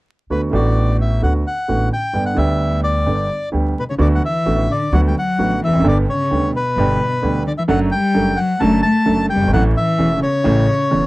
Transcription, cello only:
3.80 3.84 B2 soft
3.90 3.95 C#3 soft
4.01 4.08 D3 medium
4.16 4.23 F#3 soft
4.24 4.67 E3 medium
4.71 4.92 D3 soft
4.93 5.00 F#3 medium
5.08 5.15 G3 soft
5.16 5.59 F#3 medium
5.63 5.84 E3 medium
5.85 5.95 D3 medium
6.07 6.51 C#3 medium
6.53 7.42 B2 medium
7.46 7.51 D3 medium
7.58 7.63 E3 medium
7.69 7.79 F#3 medium
7.93 8.35 G3 medium
8.38 8.60 F#3 medium
8.61 8.83 A3 medium
8.85 9.27 A3 medium
9.31 9.52 G3 medium
9.53 9.64 F#3 medium
9.77 10.20 E3 medium
10.22 11.06 C#3 medium

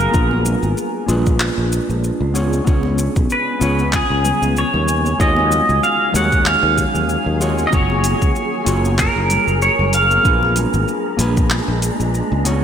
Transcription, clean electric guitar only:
0.00 0.10 F4 medium
0.00 0.11 F#4 medium
0.00 0.11 G#4 medium
0.00 0.12 C#5 medium
0.11 1.04 A#3 medium
0.11 1.04 D4 medium
0.11 1.05 F4 medium
0.11 1.06 G#4 medium
0.15 1.06 B3 medium
1.06 2.31 A#3 medium
1.06 2.31 D4 medium
1.06 2.32 F4 medium
1.06 2.32 G#4 medium
1.11 2.33 B4 medium
2.34 2.63 B3 medium
2.34 2.63 C#4 medium
2.34 2.63 F4 medium
2.34 2.63 G#4 medium
2.34 2.64 C#5 medium
2.64 3.57 B3 medium
2.64 3.57 C#4 medium
2.64 3.58 F4 medium
2.64 3.58 G#4 medium
2.64 3.59 C#5 medium
3.60 4.85 B3 medium
3.60 4.86 C#4 medium
3.60 4.86 F4 medium
3.60 4.87 G#4 medium
3.60 4.87 C#5 medium
5.18 6.10 G#3 medium
5.18 6.11 D#4 medium
5.18 6.11 F4 medium
5.18 6.11 F#4 medium
5.18 6.12 C#5 medium
6.12 7.36 G#3 medium
6.12 7.37 D#4 medium
6.12 7.38 F#4 medium
6.12 7.37 G#4 medium
6.12 7.38 C#5 medium
7.40 7.68 G#3 medium
7.40 7.69 D#4 medium
7.40 7.69 F4 medium
7.40 7.69 F#4 medium
7.40 7.69 C#5 medium
7.70 8.63 A#3 medium
7.70 8.63 F4 medium
7.70 8.64 F#4 medium
7.70 8.64 G#4 medium
7.75 8.65 C#5 medium
8.65 10.20 A#3 medium
8.65 10.21 F4 medium
8.65 10.21 F#4 medium
8.65 10.22 G#4 medium
8.69 10.22 C#5 medium
10.23 11.15 A#3 medium
10.23 11.16 D4 medium
10.23 11.16 F4 medium
10.23 11.17 G#4 medium
10.23 11.17 B4 medium
11.17 12.41 A#3 medium
11.17 12.42 D4 medium
11.17 12.42 F4 medium
11.17 12.43 G#4 medium
11.17 12.43 B4 loud
12.44 12.64 B3 medium
12.44 12.64 C#4 medium
12.44 12.64 F4 medium
12.44 12.64 G#4 medium
12.44 12.64 C#5 medium

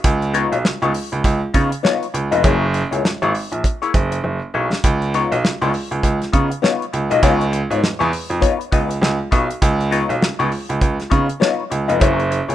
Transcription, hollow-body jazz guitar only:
0.34 0.56 B3 medium
0.34 0.56 D#4 loud
0.34 0.56 F4 medium
0.34 0.56 C#5 loud
0.65 muted hollow-body jazz guitar stroke soft
0.83 0.93 B3 medium
0.83 0.93 D#4 medium
0.83 0.93 F4 medium
0.83 0.94 C#5 medium
0.94 muted hollow-body jazz guitar stroke soft
1.12 muted hollow-body jazz guitar stroke medium
1.24 muted hollow-body jazz guitar stroke medium
1.54 1.72 B3 medium
1.54 1.71 D#4 medium
1.54 1.70 F4 medium
1.54 1.70 C#5 medium
1.71 muted hollow-body jazz guitar stroke soft
1.83 2.06 B3 medium
1.83 2.06 D#4 medium
1.83 2.06 F4 medium
1.83 2.06 C#5 medium
2.14 muted hollow-body jazz guitar stroke soft
2.31 2.43 B3 medium
2.31 2.44 D#4 medium
2.31 2.44 F4 medium
2.31 2.44 D#5 medium
2.44 2.66 A#3 medium
2.44 2.66 E4 medium
2.44 2.66 G#4 medium
2.44 2.66 C#5 medium
2.73 muted hollow-body jazz guitar stroke soft
2.91 3.03 A#3 medium
2.91 3.03 E4 medium
2.91 3.03 G#4 medium
2.91 3.03 C#5 medium
3.04 muted hollow-body jazz guitar stroke soft
3.22 3.33 A#3 medium
3.22 3.33 E4 medium
3.22 3.33 G#4 medium
3.22 3.34 C#5 medium
3.34 muted hollow-body jazz guitar stroke soft
3.52 muted hollow-body jazz guitar stroke soft
3.64 muted hollow-body jazz guitar stroke soft
3.82 3.93 A#3 medium
3.82 3.93 E4 medium
3.82 3.93 G#4 medium
3.82 3.94 C#5 medium
3.94 muted hollow-body jazz guitar stroke soft
4.12 muted hollow-body jazz guitar stroke medium
4.24 muted hollow-body jazz guitar stroke soft
4.54 4.72 A#3 medium
4.54 4.71 E4 medium
4.54 4.71 G#4 medium
4.54 4.70 C#5 medium
4.71 muted hollow-body jazz guitar stroke soft
5.14 5.36 B3 medium
5.14 5.36 D#4 medium
5.14 5.36 F4 medium
5.14 5.36 C#5 medium
5.45 muted hollow-body jazz guitar stroke soft
5.62 5.73 B3 medium
5.62 5.73 D#4 medium
5.62 5.73 F4 medium
5.62 5.73 C#5 medium
5.74 muted hollow-body jazz guitar stroke soft
5.91 muted hollow-body jazz guitar stroke medium
6.02 muted hollow-body jazz guitar stroke soft
6.32 6.51 B3 medium
6.32 6.50 D#4 medium
6.32 6.50 F4 medium
6.32 6.49 C#5 medium
6.50 muted hollow-body jazz guitar stroke medium
6.62 6.85 B3 medium
6.62 6.85 D#4 medium
6.62 6.85 F4 medium
6.62 6.85 C#5 medium
6.93 muted hollow-body jazz guitar stroke soft
7.10 7.22 B3 medium
7.10 7.22 D#4 medium
7.10 7.22 F4 medium
7.10 7.23 D#5 medium
7.23 7.45 B3 medium
7.23 7.45 D#4 loud
7.23 7.45 F4 loud
7.23 7.45 C#5 loud
7.52 muted hollow-body jazz guitar stroke soft
7.71 7.81 B3 medium
7.71 7.81 D#4 medium
7.71 7.82 F4 medium
7.71 7.82 C#5 medium
7.82 muted hollow-body jazz guitar stroke soft
7.99 8.11 B3 medium
7.99 8.11 D#4 medium
7.99 8.11 F4 medium
7.99 8.11 C#5 medium
8.12 muted hollow-body jazz guitar stroke soft
8.30 muted hollow-body jazz guitar stroke soft
8.41 8.64 B3 medium
8.41 8.59 D#4 medium
8.41 8.59 F4 medium
8.41 8.59 C#5 medium
8.60 muted hollow-body jazz guitar stroke soft
8.72 8.91 B3 medium
8.72 8.89 D#4 medium
8.72 8.88 F4 medium
8.72 8.89 D#5 medium
8.89 muted hollow-body jazz guitar stroke medium
9.01 muted hollow-body jazz guitar stroke soft
9.31 9.50 B3 medium
9.31 9.49 D#4 medium
9.31 9.49 F4 medium
9.31 9.48 C#5 medium
9.49 muted hollow-body jazz guitar stroke soft
9.91 10.13 B3 medium
9.91 10.14 D#4 medium
9.91 10.14 F4 medium
9.91 10.14 C#5 medium
10.21 muted hollow-body jazz guitar stroke soft
10.39 10.50 B3 medium
10.39 10.51 D#4 medium
10.39 10.50 F4 medium
10.39 10.51 C#5 medium
10.51 muted hollow-body jazz guitar stroke soft
10.69 muted hollow-body jazz guitar stroke soft
10.81 muted hollow-body jazz guitar stroke soft
11.10 11.29 B3 medium
11.10 11.29 D#4 medium
11.10 11.28 F4 medium
11.10 11.27 C#5 medium
11.29 muted hollow-body jazz guitar stroke soft
11.40 11.63 B3 medium
11.40 11.63 D#4 medium
11.40 11.63 F4 medium
11.40 11.63 C#5 medium
11.70 muted hollow-body jazz guitar stroke soft
11.88 11.99 B3 medium
11.88 12.00 D#4 medium
11.88 12.00 F4 medium
11.88 12.01 D#5 medium
12.00 12.22 A#3 medium
12.00 12.23 E4 medium
12.00 12.23 G#4 medium
12.00 12.23 C#5 medium
12.31 muted hollow-body jazz guitar stroke medium
12.48 12.55 A#3 soft
12.48 12.55 E4 medium
12.48 12.55 G#4 medium
12.48 12.55 C#5 medium

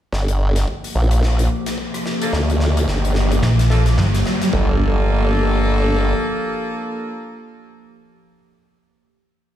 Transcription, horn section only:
2.22 2.36 A#3 medium
2.22 2.36 D4 medium
2.22 2.36 F4 medium
2.22 2.36 A4 medium
3.71 3.83 A#3 medium
3.71 3.83 D4 medium
3.71 3.83 F4 medium
3.71 3.83 A4 loud
4.53 7.49 A#3 loud
4.53 7.49 D4 medium
4.53 7.49 F4 medium
4.53 7.49 A4 loud

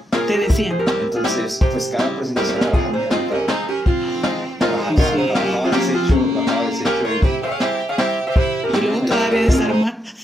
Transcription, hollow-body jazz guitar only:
0.14 0.32 F4 medium
0.14 0.32 A#4 medium
0.34 0.38 G4 medium
0.34 0.41 G#4 medium
0.34 0.37 A#4 medium
0.42 0.49 G4 medium
0.42 0.51 A#4 medium
0.50 0.68 E4 medium
0.50 0.70 G4 loud
0.70 0.78 G#4 medium
0.70 0.79 C5 medium
0.79 1.13 G4 medium
0.79 1.16 A#4 medium
1.16 1.24 F4 medium
1.16 1.26 G#4 medium
1.25 1.59 E4 medium
1.25 1.60 G4 medium
1.61 2.32 G4 medium
1.61 2.38 C5 medium
2.36 2.55 G4 medium
2.36 2.55 A#4 medium
2.56 2.72 G4 medium
2.56 2.74 A#4 medium
2.74 2.93 F4 medium
2.74 2.92 G#4 loud
2.94 3.10 G#4 medium
2.94 3.11 C5 medium
3.11 3.30 F4 medium
3.11 3.31 G#4 medium
3.32 3.48 G4 medium
3.32 3.49 A#4 medium
3.49 3.67 G#4 medium
3.49 3.68 C5 medium
3.68 3.85 G4 medium
3.68 3.86 A#4 medium
3.86 4.57 F4 medium
3.86 4.61 G#4 loud
4.61 4.79 F4 medium
4.61 4.82 A#4 medium
4.81 4.97 G#4 medium
4.81 4.98 C5 medium
4.99 5.17 A#4 medium
4.99 5.17 C#5 loud
5.18 5.34 G#4 medium
5.18 5.35 C5 medium
5.35 5.62 G4 medium
5.35 5.64 A#4 medium
5.64 5.72 F4 medium
5.64 5.73 G#4 medium
5.73 5.91 C#4 medium
5.73 5.93 G4 medium
5.94 6.09 F4 medium
5.94 6.11 G#4 medium
6.11 6.82 C#4 medium
6.11 6.84 G4 loud
6.85 7.04 G4 medium
6.85 7.04 A#4 medium
7.05 7.22 A#4 medium
7.05 7.24 C#5 medium
7.24 7.42 G4 medium
7.24 7.43 C5 loud
7.43 7.46 C5 medium
7.43 7.45 E5 medium
7.43 7.51 E5 medium
7.43 7.47 F5 medium
7.48 7.51 C5 medium
7.48 7.60 C#5 medium
7.48 7.60 F5 medium
7.60 7.87 C5 medium
7.60 7.89 E5 medium
7.89 7.98 C#5 medium
7.89 7.98 F5 medium
7.98 8.25 C5 medium
7.98 8.26 E5 medium
8.27 8.35 C5 medium
8.27 8.35 E5 medium
8.36 8.63 G4 medium
8.36 8.63 C5 loud
8.64 8.72 G4 medium
8.64 8.74 A#4 medium
8.74 9.09 E4 medium
8.74 9.10 G4 medium
9.11 9.30 G4 medium
9.11 9.30 A#4 medium
9.32 9.48 G4 medium
9.32 9.48 A#4 loud
9.48 9.53 F4 medium
9.48 9.53 G#4 loud
9.54 9.58 A#4 loud
9.58 9.68 F4 medium
9.58 9.68 G#4 loud
9.69 9.84 G#4 medium
9.69 9.84 C5 medium

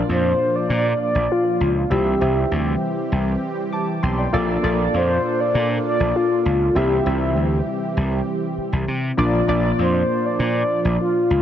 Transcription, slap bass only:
0.09 0.32 F2 medium
0.70 0.92 A#2 loud
1.15 1.26 A#1 medium
1.60 1.83 C#2 medium
1.91 2.14 C2 loud
2.21 2.44 C2 loud
2.51 2.74 D2 medium
3.12 3.35 C2 medium
4.03 4.26 B1 medium
4.33 4.56 A#1 loud
4.64 4.86 A#1 loud
4.94 5.17 F2 medium
5.55 5.77 A#2 loud
6.00 6.11 A#1 medium
6.45 6.68 C#2 medium
6.76 6.98 C2 loud
7.06 7.36 C2 loud
7.36 7.59 D2 medium
7.97 8.20 C2 loud
8.58 muted slap bass stroke soft
8.73 8.84 C2 medium
8.88 9.11 C3 medium
9.18 9.41 A#1 loud
9.48 9.71 A#1 loud
9.79 10.01 F2 medium
10.39 10.62 A#2 loud
10.85 10.96 A#1 loud
11.30 11.41 C#2 medium

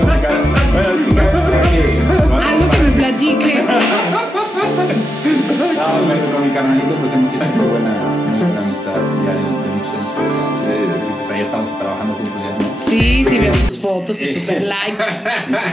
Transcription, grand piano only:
0.29 1.49 F3 medium
0.29 1.48 A3 medium
0.29 1.48 D4 medium
0.29 1.49 C5 loud
0.29 1.49 E5 medium
1.51 2.43 F3 medium
1.51 2.42 A3 medium
1.51 2.43 D4 medium
1.51 2.43 C5 medium
1.51 2.43 E5 medium
2.45 3.24 F3 medium
2.45 3.24 A3 medium
2.45 3.24 D4 medium
2.45 3.24 E5 medium
2.45 3.24 B5 medium
3.27 3.41 A3 medium
3.27 3.41 D4 medium
3.27 3.41 E4 medium
3.27 3.41 F4 medium
3.27 3.41 C5 loud
3.68 3.80 A3 medium
3.68 3.81 D4 medium
3.68 3.81 E4 medium
3.68 3.81 F4 medium
3.68 3.81 B4 loud
4.61 5.81 D3 medium
4.61 5.81 A3 medium
4.61 5.81 D4 medium
4.61 5.81 F4 medium
4.61 5.82 G4 medium
4.61 5.82 C5 medium
5.84 6.75 D3 medium
5.84 6.75 A3 medium
5.84 6.75 D4 medium
5.84 6.75 F4 medium
5.84 6.76 G4 medium
5.84 6.76 C5 medium
6.77 7.56 D3 medium
6.77 7.56 A3 medium
6.77 7.56 D4 medium
6.77 7.56 F4 medium
6.77 7.57 G4 medium
6.77 7.57 A4 medium
7.59 7.73 D3 medium
7.59 7.73 A3 medium
7.59 7.73 D4 medium
7.59 7.73 F4 medium
7.59 7.74 G4 medium
7.59 7.74 C5 medium
8.00 8.13 D3 medium
8.00 8.13 A3 medium
8.00 8.13 D4 medium
8.00 8.13 F4 medium
8.00 8.13 G4 medium
8.00 8.13 A4 medium
8.94 10.13 D3 medium
8.94 10.13 A3 medium
8.94 10.14 C4 medium
8.94 10.14 E4 medium
8.94 10.14 G4 medium
8.94 10.14 C5 medium
10.16 10.83 D3 medium
10.16 10.83 A3 medium
10.16 10.83 C4 medium
10.16 10.84 E4 medium
10.16 10.84 G4 medium
10.16 10.84 C5 medium
13.26 13.69 G3 medium
13.26 13.69 C4 medium
13.26 13.69 D4 medium
13.26 13.69 F4 medium
13.26 13.69 A4 loud

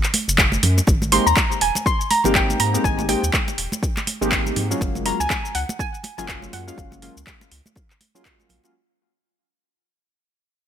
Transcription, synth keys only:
1.12 1.25 G#3 medium
1.12 1.25 A#3 medium
1.12 1.25 C4 medium
1.12 1.25 D#4 medium
1.12 1.25 G4 medium
2.25 2.71 G#3 medium
2.25 2.71 A#3 medium
2.25 2.71 C4 medium
2.25 2.71 D#4 medium
2.25 2.71 G4 loud
2.74 3.06 G#3 medium
2.74 3.06 A#3 medium
2.74 3.06 C4 medium
2.74 3.07 D#4 medium
2.74 3.07 G4 medium
3.09 3.22 G#3 medium
3.09 3.22 A#3 medium
3.09 3.22 C4 medium
3.09 3.22 D#4 medium
3.09 3.22 G4 medium
4.21 4.67 G#3 medium
4.21 4.67 A#3 medium
4.21 4.67 C4 medium
4.21 4.67 D#4 medium
4.21 4.67 G4 loud
4.71 5.03 F#3 medium
4.71 5.03 G#3 medium
4.71 5.03 A#3 medium
4.71 5.03 C#4 medium
4.71 5.03 F4 medium
5.05 5.19 F#3 medium
5.05 5.19 G#3 medium
5.05 5.19 A#3 medium
5.05 5.19 C#4 medium
5.05 5.19 F4 medium
6.18 6.64 F#3 medium
6.18 6.64 G#3 medium
6.18 6.64 A#3 medium
6.18 6.64 C#4 medium
6.18 6.64 F4 loud
6.67 7.00 F#3 medium
6.67 7.00 G#3 medium
6.67 7.00 A#3 medium
6.67 7.00 C#4 medium
6.67 7.00 F4 medium
7.02 7.15 F#3 medium
7.02 7.15 G#3 medium
7.02 7.15 A#3 medium
7.02 7.16 C#4 medium
7.02 7.16 F4 medium
8.15 8.61 F#3 medium
8.15 8.61 G#3 medium
8.15 8.61 A#3 medium
8.15 8.61 C#4 medium
8.15 8.61 F4 loud
8.64 8.73 F#3 medium
8.64 8.73 G#3 medium
8.64 8.73 A#3 medium
8.64 8.73 C#4 medium
8.64 8.73 F4 medium

